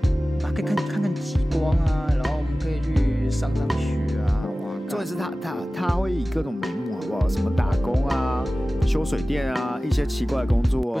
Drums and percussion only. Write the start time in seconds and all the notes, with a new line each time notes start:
0.04 kick, closed hi-hat
0.40 closed hi-hat
0.77 cross-stick, closed hi-hat
1.16 closed hi-hat
1.35 kick
1.51 closed hi-hat
1.72 kick
1.86 kick, closed hi-hat
2.09 kick, closed hi-hat
2.24 cross-stick, closed hi-hat
2.60 closed hi-hat
2.83 closed hi-hat
2.96 kick, closed hi-hat
3.32 closed hi-hat
3.55 closed hi-hat
3.70 cross-stick, closed hi-hat
4.08 closed hi-hat
4.28 kick, closed hi-hat
5.89 kick, closed hi-hat
6.25 closed hi-hat
6.63 cross-stick, closed hi-hat
7.01 closed hi-hat
7.21 kick
7.37 closed hi-hat
7.58 kick
7.72 kick, closed hi-hat
7.94 kick, closed hi-hat
8.10 cross-stick, closed hi-hat
8.46 closed hi-hat
8.69 closed hi-hat
8.82 kick, closed hi-hat
9.18 closed hi-hat
9.56 cross-stick, closed hi-hat
9.91 kick, closed hi-hat
10.29 closed hi-hat
10.50 kick
10.64 kick, closed hi-hat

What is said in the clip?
我们还可以看看看极光啊，然后我们可以去赏赏雪啊，哇！重点是他他他会以各种名目，好不好？什么打工啊？修水电啊，一些奇怪的工作啊。